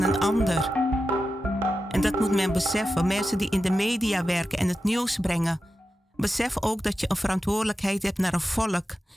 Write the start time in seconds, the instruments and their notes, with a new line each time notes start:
Already playing: balafon D4
0.05 balafon G4, calabash click
0.23 balafon G4
0.40 balafon E5, calabash thump
0.57 balafon G5, calabash click
0.75 balafon C4 F#5, calabash click
0.92 balafon G5, calabash thump, calabash click
1.09 balafon G4 B5, calabash click
1.27 calabash click
1.44 balafon G3, calabash thump
1.62 balafon F#5, calabash click
1.97 balafon D4, calabash thump
2.14 balafon G4, calabash click
2.31 balafon G4
2.49 balafon E5, calabash thump
2.66 balafon G5, calabash click
2.83 balafon C4 F#5, calabash click
3.00 balafon G5, calabash thump, calabash click
3.18 balafon G4 B5, calabash click
3.36 calabash click
3.52 balafon G3, calabash thump
3.70 balafon F#5, calabash click
4.05 balafon D4, calabash thump
4.22 balafon G4, calabash click
4.40 balafon G4
4.57 balafon E5, calabash thump
4.75 balafon G5, calabash click
4.92 balafon C4 F#5, calabash click
5.09 balafon G5, calabash thump, calabash click
5.27 balafon G4 B5, calabash click
5.45 calabash click
5.62 balafon G3, calabash thump
5.71 calabash click
5.79 balafon F#5
5.88 calabash click
6.14 balafon D4, calabash thump
6.31 balafon G4, calabash click
6.49 balafon G4
6.66 balafon E5, calabash thump, calabash click
6.84 balafon G5, calabash thump
7.01 balafon C4 F#5, calabash thump
7.18 balafon G5, calabash thump
7.35 balafon G4 B5, calabash click
7.52 calabash click